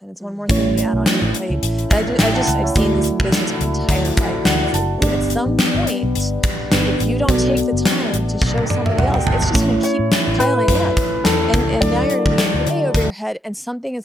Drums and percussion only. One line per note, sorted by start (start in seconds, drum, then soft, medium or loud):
0.49 kick loud
0.49 closed hi-hat medium
0.77 closed hi-hat medium
1.06 snare loud
1.06 closed hi-hat medium
1.34 closed hi-hat medium
1.63 closed hi-hat medium
1.78 closed hi-hat soft
1.91 kick medium
1.91 closed hi-hat medium
2.19 snare loud
2.19 closed hi-hat medium
2.47 closed hi-hat medium
2.76 kick loud
2.76 closed hi-hat medium
3.04 closed hi-hat medium
3.20 kick medium
3.32 snare loud
3.32 closed hi-hat medium
3.61 closed hi-hat medium
3.89 kick medium
3.89 closed hi-hat medium
4.05 closed hi-hat soft
4.17 kick medium
4.17 closed hi-hat medium
4.45 snare loud
4.45 closed hi-hat medium
4.74 closed hi-hat medium
5.02 kick loud
5.02 closed hi-hat medium
5.30 closed hi-hat medium
5.59 snare loud
5.59 closed hi-hat medium
5.87 closed hi-hat medium
6.15 closed hi-hat medium
6.43 kick medium
6.43 closed hi-hat medium
6.72 snare loud
6.72 closed hi-hat medium
7.00 closed hi-hat medium
7.29 kick loud
7.29 closed hi-hat medium
7.57 closed hi-hat medium
7.85 snare loud
7.85 closed hi-hat medium
8.14 closed hi-hat medium
8.42 kick medium
8.42 high tom soft
8.58 high tom soft
8.70 mid tom medium
8.86 mid tom medium
8.99 mid tom medium
9.14 mid tom medium
9.27 floor tom medium
9.42 floor tom medium
9.55 kick loud
9.55 closed hi-hat medium
9.83 closed hi-hat medium
10.12 snare loud
10.12 closed hi-hat medium
10.40 closed hi-hat medium
10.68 kick medium
10.68 closed hi-hat medium
10.97 kick medium
10.97 closed hi-hat medium
11.25 snare loud
11.25 closed hi-hat medium
11.54 kick medium
11.54 closed hi-hat medium
11.82 kick loud
11.82 closed hi-hat medium
12.10 closed hi-hat medium
12.26 kick medium
12.38 snare loud
12.38 closed hi-hat medium
12.67 closed hi-hat medium
12.94 kick medium
12.94 closed hi-hat medium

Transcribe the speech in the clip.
And it's one more thing mm-hmm. you add onto your plate. And I just, I've just, I've seen this in business my entire life. And it's like, well, at some point, if you don't take the time to show somebody else, it's just going to keep piling Yeah. up. And, and now you're going to be in way over your head and something is